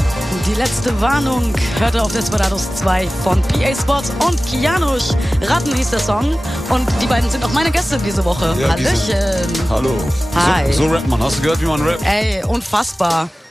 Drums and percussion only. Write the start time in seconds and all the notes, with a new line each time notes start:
0.16 open hi-hat
0.29 closed hi-hat, high conga
0.40 kick, closed hi-hat
0.53 open hi-hat
0.64 open hi-hat
0.77 closed hi-hat, mid tom
0.89 kick, clap, closed hi-hat, high conga
1.13 open hi-hat
1.26 closed hi-hat
1.37 kick, closed hi-hat
1.50 high conga
1.61 open hi-hat
1.74 open hi-hat
1.85 kick, clap, closed hi-hat
2.10 open hi-hat
2.22 closed hi-hat, mid tom, high conga
2.34 kick, closed hi-hat
2.58 open hi-hat
2.71 closed hi-hat
2.82 kick, clap, closed hi-hat, high conga
3.06 open hi-hat
3.19 closed hi-hat, mid tom
3.31 kick, closed hi-hat
3.43 high conga
3.55 open hi-hat
3.68 closed hi-hat
3.79 kick, clap, closed hi-hat
4.03 open hi-hat
4.16 closed hi-hat, high conga
4.27 kick, closed hi-hat
4.40 open hi-hat
4.52 open hi-hat
4.64 closed hi-hat, mid tom
4.76 kick, clap, closed hi-hat, high conga
5.00 open hi-hat
5.13 closed hi-hat
5.24 kick, closed hi-hat
5.37 high conga
5.48 open hi-hat
5.61 open hi-hat
5.72 kick, clap, closed hi-hat
5.97 open hi-hat
6.10 closed hi-hat, mid tom, high conga
6.21 kick, closed hi-hat
6.45 open hi-hat
6.58 closed hi-hat
6.69 kick, clap, closed hi-hat, high conga
6.93 open hi-hat
7.06 closed hi-hat, mid tom
7.18 kick, closed hi-hat, tambourine
7.31 tambourine, high conga
7.42 open hi-hat, tambourine
7.55 closed hi-hat, tambourine
7.65 kick, clap, closed hi-hat, tambourine
7.78 tambourine
7.90 open hi-hat, tambourine
8.03 closed hi-hat, tambourine, high conga
8.14 kick, closed hi-hat, tambourine
8.27 open hi-hat, tambourine
8.39 open hi-hat, tambourine
8.51 closed hi-hat, mid tom, tambourine
8.62 kick, clap, closed hi-hat, tambourine, high conga
8.75 tambourine
8.87 open hi-hat, tambourine
9.00 closed hi-hat, tambourine
9.11 kick, closed hi-hat, tambourine
9.24 tambourine, high conga
9.35 open hi-hat, tambourine
9.48 open hi-hat, tambourine
9.59 kick, clap, closed hi-hat, tambourine
9.72 tambourine
9.84 open hi-hat, tambourine
9.97 closed hi-hat, mid tom, tambourine, high conga
10.08 kick, closed hi-hat, tambourine
10.22 tambourine
10.32 open hi-hat, tambourine
10.45 closed hi-hat, tambourine
10.56 kick, clap, closed hi-hat, tambourine, high conga
10.69 tambourine
10.81 open hi-hat, tambourine
10.93 closed hi-hat, mid tom, tambourine
11.05 kick, closed hi-hat, tambourine
11.17 tambourine, high conga
11.29 open hi-hat, tambourine
11.42 closed hi-hat, tambourine
11.52 kick, clap, closed hi-hat, tambourine
11.66 tambourine
11.77 open hi-hat, tambourine
11.90 closed hi-hat, tambourine, high conga
12.02 kick, closed hi-hat, tambourine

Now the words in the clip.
Die letzte Warnung hörte auf Desperados 2 von PA Sports und Kianusch. Ratten hieß der Song. Und die beiden sind auch meine Gäste diese Woche. Ja, die Hallöchen. Hallo. Hi. So, so rappt man. Hast du gehört, wie man rappt? Ey, unfassbar.